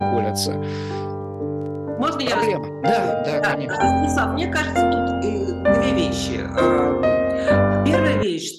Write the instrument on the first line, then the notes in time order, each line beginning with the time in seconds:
grand piano
Already playing: G5
0.00 G2
0.45 D3
0.91 G4
1.40 D3
1.87 D4
2.35 D3 A#5
2.83 A#3 F5 G5
3.08 D#5
3.32 D3 D5
3.73 A5
3.80 F1 F2 G5
4.75 A#3 C4 F4 F5
5.65 C2 D5
6.57 A#3 C4 F4 C5
7.03 D#5
7.47 G1 G2 D5
7.93 C5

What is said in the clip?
колятся. Можно Проблема. я... Да, да, да, конечно. Станислав, мне кажется, тут э, две вещи. Эм, первая вещь,